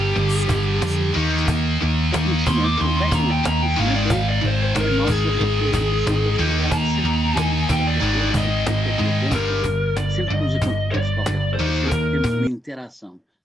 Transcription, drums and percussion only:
0.16 cajon slap medium
0.49 cajon bass medium
0.82 cajon slap loud
1.15 cajon slap soft
1.48 cajon bass loud
1.81 cajon slap soft
2.14 cajon slap loud
2.46 cajon bass medium
2.80 cajon slap medium
3.12 cajon bass medium
3.45 cajon slap loud
3.77 cajon slap soft
4.10 cajon bass loud
4.43 cajon slap soft
4.76 cajon slap loud
4.92 cajon slap soft
5.08 cajon bass medium
5.40 cajon slap medium
5.73 cajon bass medium
6.07 cajon slap loud
6.40 cajon slap soft
6.71 cajon bass loud
7.04 cajon slap soft
7.37 cajon slap loud
7.69 cajon bass medium
8.02 cajon slap soft
8.34 cajon bass medium
8.67 cajon slap loud
8.99 cajon slap soft
9.32 cajon bass loud
9.64 cajon bass medium
9.97 cajon slap loud
10.62 cajon bass medium
11.26 cajon slap loud
11.91 cajon bass loud
12.24 cajon bass medium

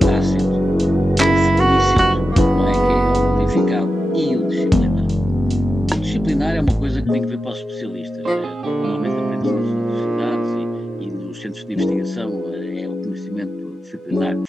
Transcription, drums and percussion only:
0.01 kick loud
0.01 closed hi-hat medium
0.39 closed hi-hat soft
0.80 closed hi-hat soft
1.17 clap loud
1.17 closed hi-hat medium
1.57 closed hi-hat soft
1.97 kick medium
1.97 closed hi-hat soft
2.36 kick loud
2.36 closed hi-hat medium
2.74 closed hi-hat medium
3.15 closed hi-hat soft
4.72 kick loud
4.72 closed hi-hat medium
5.09 closed hi-hat soft
5.50 closed hi-hat soft
5.89 cross-stick medium
5.89 closed hi-hat medium
6.29 closed hi-hat soft
6.68 kick medium
6.68 closed hi-hat soft

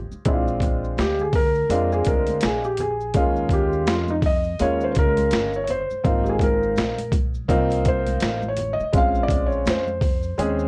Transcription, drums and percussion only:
0.12 maracas soft
0.25 kick loud
0.25 closed hi-hat medium
0.25 maracas medium
0.48 maracas soft
0.60 kick medium
0.60 closed hi-hat medium
0.60 low conga medium
0.60 maracas soft
0.84 maracas soft
0.97 snare loud
0.97 closed hi-hat medium
0.97 high conga soft
0.97 maracas medium
1.19 high conga medium
1.19 maracas soft
1.33 kick medium
1.33 open hi-hat medium
1.33 low conga medium
1.33 maracas soft
1.55 maracas soft
1.70 closed hi-hat medium
1.70 maracas medium
1.92 maracas soft
2.05 kick medium
2.05 closed hi-hat medium
2.05 maracas soft
2.27 closed hi-hat soft
2.27 high conga medium
2.27 maracas soft
2.41 snare loud
2.41 closed hi-hat loud
2.41 maracas medium
2.64 maracas soft
2.77 closed hi-hat medium
2.77 low conga medium
2.77 maracas soft
3.00 maracas soft
3.14 kick loud
3.14 closed hi-hat medium
3.14 maracas medium
3.36 maracas soft
3.49 kick medium
3.49 closed hi-hat medium
3.49 low conga medium
3.49 maracas medium
3.73 maracas soft
3.87 snare loud
3.87 closed hi-hat medium
3.87 high conga soft
3.87 maracas medium
4.08 high conga medium
4.08 maracas soft
4.22 kick loud
4.22 open hi-hat medium
4.22 low conga medium
4.22 maracas soft
4.44 maracas soft
4.59 closed hi-hat medium
4.59 maracas medium
4.80 maracas medium
4.95 kick medium
4.95 closed hi-hat medium
4.95 maracas soft
5.17 closed hi-hat soft
5.17 high conga medium
5.17 maracas soft
5.31 snare loud
5.31 closed hi-hat loud
5.31 maracas medium
5.54 maracas soft
5.68 closed hi-hat medium
5.68 low conga medium
5.68 maracas soft
5.90 maracas soft
6.04 kick loud
6.04 closed hi-hat medium
6.04 maracas medium
6.26 maracas soft
6.39 kick medium
6.39 closed hi-hat medium
6.39 low conga medium
6.39 maracas medium
6.63 maracas soft
6.76 snare loud
6.76 closed hi-hat medium
6.76 high conga soft
6.76 maracas medium
6.98 closed hi-hat medium
6.98 high conga medium
6.98 maracas soft
7.12 kick loud
7.12 closed hi-hat medium
7.12 high conga soft
7.12 low conga medium
7.12 maracas soft
7.34 maracas soft
7.49 kick medium
7.49 closed hi-hat medium
7.49 maracas medium
7.70 closed hi-hat soft
7.70 maracas soft
7.85 kick medium
7.85 closed hi-hat medium
7.85 maracas soft
8.07 closed hi-hat soft
8.07 high conga medium
8.07 maracas soft
8.20 snare loud
8.20 closed hi-hat loud
8.20 maracas medium
8.42 high conga medium
8.42 maracas soft
8.57 closed hi-hat medium
8.57 low conga medium
8.57 maracas soft
8.80 maracas soft
8.93 kick loud
8.93 closed hi-hat medium
8.93 maracas medium
9.15 maracas soft
9.28 kick medium
9.28 closed hi-hat medium
9.28 low conga medium
9.28 maracas medium
9.52 maracas soft
9.65 snare loud
9.65 closed hi-hat medium
9.65 high conga soft
9.65 maracas medium
9.87 high conga medium
9.87 maracas soft
10.01 kick loud
10.01 open hi-hat medium
10.01 low conga medium
10.01 maracas soft
10.23 maracas medium
10.38 closed hi-hat medium
10.38 maracas medium
10.59 maracas medium

